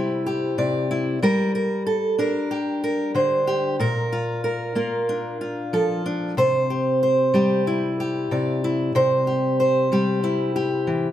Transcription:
0.00 0.57 C3 medium
0.00 1.21 G3 medium
0.00 0.90 E4 medium
0.00 0.25 G4 soft
0.00 0.58 C5 medium
0.26 1.18 G4 medium
0.58 1.18 C3 medium
0.58 1.18 D5 medium
0.91 1.19 E4 medium
1.22 3.79 G3 medium
1.22 1.55 A#4 medium
1.55 1.86 A#4 medium
1.87 2.18 A4 medium
2.18 3.75 D4 medium
2.18 2.82 A#4 medium
2.51 3.46 G4 medium
2.84 3.15 A#4 medium
3.15 3.79 D3 medium
3.15 3.76 C5 medium
3.47 3.75 G4 medium
3.79 6.34 A#2 medium
3.79 4.43 A#4 medium
4.12 4.75 F4 medium
4.44 5.73 A#4 medium
4.75 6.34 A#3 medium
4.75 5.40 F4 soft
5.09 6.05 D4 medium
5.41 6.34 F4 medium
5.73 6.34 F3 medium
5.73 6.38 A4 medium
6.06 6.34 D4 medium
6.37 8.30 C3 medium
6.37 7.02 C5 medium
6.70 7.34 G4 soft
7.03 8.31 C5 medium
7.34 9.91 G3 medium
7.34 8.00 G4 medium
7.67 8.63 E4 medium
8.00 9.27 G4 medium
8.31 8.91 C3 medium
8.31 8.92 D5 medium
8.64 8.92 E4 medium
8.95 11.13 C3 medium
8.95 9.59 C5 medium
9.27 9.92 G4 medium
9.60 11.13 C5 medium
9.92 11.13 G3 medium
9.92 10.55 G4 medium
10.24 11.13 E4 medium
10.56 11.13 G4 medium
10.87 11.13 E3 medium

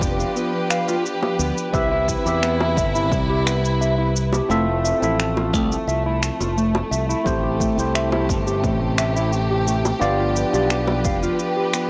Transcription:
0.00 0.24 F1 loud
0.00 1.71 F3 medium
0.00 1.75 B3 medium
0.00 1.76 D4 medium
0.00 1.75 F4 medium
0.00 1.70 G4 medium
0.00 1.74 G4 medium
0.00 4.45 B4 medium
0.00 1.75 D5 loud
0.00 kick loud
0.00 shaker medium
0.20 0.34 G4 medium
0.20 shaker soft
0.36 0.52 B3 medium
0.36 shaker soft
0.70 0.86 F5 medium
0.70 finger snap medium
0.70 shaker medium
0.88 1.03 F4 loud
0.88 high bongo medium
0.88 shaker soft
1.06 shaker soft
1.22 1.37 G4 medium
1.22 high bongo loud
1.39 1.50 D2 medium
1.39 1.55 B3 medium
1.39 shaker medium
1.58 shaker soft
1.73 2.15 C2 medium
1.73 4.47 C3 medium
1.73 2.21 C4 medium
1.73 2.22 E4 medium
1.73 4.47 E4 medium
1.73 2.22 G4 medium
1.73 2.22 B4 medium
1.73 1.90 E5 medium
1.73 2.22 E5 loud
1.73 kick loud
1.73 shaker soft
1.92 2.07 E4 loud
2.08 kick medium
2.08 shaker medium
2.26 2.79 E2 loud
2.26 4.45 E4 medium
2.26 2.41 G4 medium
2.26 4.46 G4 medium
2.26 4.46 B4 medium
2.26 4.47 E5 medium
2.26 shaker soft
2.43 2.59 B3 medium
2.43 finger snap medium
2.43 shaker soft
2.60 high bongo loud
2.77 3.12 G1 loud
2.77 2.93 E5 medium
2.77 kick loud
2.77 shaker medium
2.95 3.10 E4 loud
2.95 shaker soft
3.12 4.40 C2 medium
3.12 kick loud
3.12 shaker soft
3.30 3.45 G4 medium
3.46 3.62 B3 medium
3.46 finger snap medium
3.46 shaker medium
3.65 shaker soft
3.81 3.97 E5 medium
3.81 shaker soft
3.98 4.13 E4 loud
4.16 shaker medium
4.33 4.48 G4 medium
4.33 high bongo loud
4.33 shaker soft
4.49 4.91 F1 loud
4.49 4.66 A3 medium
4.49 9.98 A3 medium
4.49 4.97 C4 medium
4.49 4.98 E4 medium
4.49 4.98 F4 medium
4.49 4.98 A4 medium
4.49 4.98 E5 loud
4.49 shaker soft
4.84 5.00 E5 medium
4.84 shaker medium
5.00 5.53 A1 medium
5.00 7.21 F3 medium
5.00 7.20 C4 medium
5.00 5.17 E4 loud
5.00 7.22 A4 medium
5.00 shaker soft
5.04 7.22 E5 medium
5.20 finger snap medium
5.20 shaker soft
5.37 5.52 F4 medium
5.37 high bongo medium
5.53 5.75 C2 loud
5.53 5.69 A3 medium
5.53 kick loud
5.53 shaker medium
5.72 shaker soft
5.87 6.29 C2 medium
5.87 6.04 E5 medium
5.87 shaker soft
6.06 6.21 E4 loud
6.23 finger snap medium
6.23 shaker medium
6.40 6.81 F1 medium
6.40 6.55 F4 medium
6.40 high bongo medium
6.40 shaker soft
6.57 6.73 A3 medium
6.57 shaker soft
6.75 high bongo medium
6.91 7.13 C2 medium
6.91 7.07 E5 medium
6.91 shaker medium
7.09 7.24 E4 loud
7.09 shaker soft
7.24 7.67 A1 medium
7.24 9.99 C3 medium
7.24 7.73 A3 medium
7.24 7.73 C4 medium
7.24 7.73 E4 medium
7.24 11.90 G4 medium
7.24 7.74 G4 medium
7.24 7.74 C5 loud
7.24 kick loud
7.24 shaker soft
7.44 7.59 G4 medium
7.60 7.76 A3 medium
7.60 kick medium
7.60 shaker medium
7.75 8.31 C2 medium
7.75 9.96 A3 medium
7.75 9.97 C4 medium
7.75 9.97 E4 medium
7.75 9.98 G4 medium
7.75 shaker soft
7.80 9.98 C5 medium
7.95 8.11 E5 medium
7.95 finger snap medium
7.95 shaker soft
8.12 8.27 E4 loud
8.12 high bongo loud
8.29 8.64 G1 loud
8.29 kick loud
8.29 shaker medium
8.47 8.62 G4 medium
8.47 shaker soft
8.64 9.92 A1 medium
8.64 8.80 A3 medium
8.64 kick loud
8.64 shaker soft
8.98 9.14 E5 medium
8.98 finger snap medium
8.98 shaker medium
9.16 9.31 E4 loud
9.16 shaker soft
9.33 shaker soft
9.51 9.66 G4 medium
9.67 9.83 A3 medium
9.67 shaker medium
9.85 high bongo medium
9.85 shaker soft
9.99 10.43 G1 loud
9.99 11.90 F3 medium
9.99 10.48 B3 loud
9.99 10.49 D4 medium
9.99 10.49 F4 medium
9.99 10.49 G4 medium
9.99 11.90 B4 medium
9.99 10.49 D5 loud
9.99 10.17 F5 medium
9.99 shaker soft
10.20 10.34 F4 loud
10.36 shaker medium
10.51 11.06 B1 medium
10.51 11.90 B3 medium
10.51 11.90 D4 medium
10.51 11.90 F4 medium
10.51 10.69 G4 medium
10.51 11.90 G4 medium
10.51 shaker soft
10.55 11.90 D5 medium
10.70 10.87 B3 medium
10.70 finger snap medium
10.70 shaker soft
10.88 high bongo loud
11.05 11.27 F1 medium
11.05 11.21 F5 medium
11.05 kick loud
11.05 shaker medium
11.23 11.38 F4 loud
11.23 shaker soft
11.39 shaker soft
11.57 11.72 G4 medium
11.74 11.90 B3 medium
11.74 finger snap medium
11.74 shaker medium

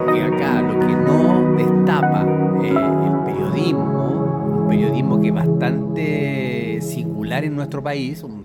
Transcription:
0.00 2.72 D#3 medium
0.00 2.72 F#3 medium
0.00 0.32 B3 medium
0.00 0.79 B3 medium
0.00 2.72 F#4 medium
0.00 0.31 A#4 medium
0.00 0.81 B4 medium
0.00 2.72 B4 medium
0.00 2.72 A#5 medium
0.00 2.72 D#6 medium
0.08 1.05 D#4 medium
0.08 0.31 D#5 medium
0.33 1.53 A#4 medium
0.81 2.27 B3 medium
0.81 2.74 C#4 medium
1.06 2.02 D#4 medium
1.30 2.76 B4 medium
1.54 2.26 A#4 medium
2.03 2.76 D#4 medium
2.03 2.72 F#5 medium
2.28 2.76 A#4 medium
2.70 6.62 C#4 medium
2.76 6.68 C#3 medium
2.76 6.68 E3 medium
2.76 6.68 G#3 medium
2.76 6.68 E4 medium
2.76 6.68 G#4 medium
2.76 6.68 C#5 medium
2.76 4.19 E5 medium
2.76 6.68 G#5 medium
2.76 6.68 E6 medium
2.82 6.74 G#4 medium

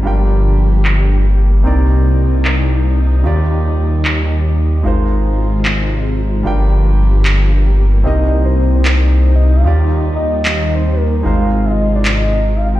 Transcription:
0.03 1.63 G1 medium
0.03 1.63 F3 medium
0.03 1.62 G3 medium
0.03 3.22 A#3 medium
0.03 1.62 D4 medium
0.03 1.63 F4 medium
0.03 1.64 G4 medium
0.03 1.63 A#4 medium
0.03 1.64 G5 medium
0.85 clap medium
1.63 3.23 C2 medium
1.63 3.22 C3 medium
1.63 3.23 C3 medium
1.63 3.22 C4 medium
1.63 4.82 D#4 medium
1.63 3.22 D#4 medium
1.63 3.23 A#4 medium
1.67 3.24 D5 medium
2.45 clap medium
3.23 4.83 D#2 medium
3.23 4.82 D#3 medium
3.23 4.84 G3 medium
3.23 4.82 D#4 medium
3.23 4.83 F4 medium
3.23 4.83 G4 medium
3.27 4.84 D5 medium
4.05 clap medium
4.83 6.43 G#1 medium
4.83 6.44 C3 medium
4.83 6.42 G#3 medium
4.83 6.44 G#3 medium
4.83 6.42 D#4 medium
4.83 6.43 F4 medium
4.83 6.44 F4 medium
4.83 6.43 A#4 medium
4.87 6.44 C5 medium
5.65 clap medium
6.43 8.03 G1 medium
6.43 8.04 F3 medium
6.43 8.02 G3 medium
6.43 9.62 A#3 medium
6.43 8.02 D4 medium
6.43 8.03 F4 medium
6.43 8.04 G4 medium
6.43 8.03 A#4 medium
6.43 8.04 G5 medium
7.25 clap medium
8.03 9.63 C2 medium
8.03 9.62 C3 medium
8.03 9.63 C3 medium
8.03 9.62 C4 medium
8.03 11.22 D#4 medium
8.03 9.63 D#4 medium
8.03 9.63 A#4 medium
8.03 8.41 D#5 medium
8.07 9.64 D#5 medium
8.45 8.72 C5 medium
8.75 8.93 C5 medium
8.85 clap medium
8.96 9.31 C5 medium
9.36 9.57 D#5 medium
9.56 9.82 F5 medium
9.63 11.23 D#2 medium
9.63 11.22 D#3 medium
9.63 11.24 G3 medium
9.63 11.22 D#4 medium
9.63 11.23 F4 medium
9.63 11.23 G4 medium
9.67 11.24 D5 medium
10.16 10.42 D#5 medium
10.45 10.72 D#5 medium
10.45 clap medium
10.76 10.97 C5 medium
10.95 11.22 A#4 medium
11.23 12.79 G#1 medium
11.23 12.79 C3 medium
11.23 12.79 G#3 medium
11.23 12.79 D#4 medium
11.23 12.79 F4 medium
11.23 12.79 A#4 medium
11.23 11.67 F5 medium
11.27 12.79 C5 medium
11.65 11.92 D#5 medium
11.95 12.13 D5 medium
12.05 clap medium
12.15 12.57 D#5 medium
12.55 12.73 F5 medium
12.75 12.79 G5 medium

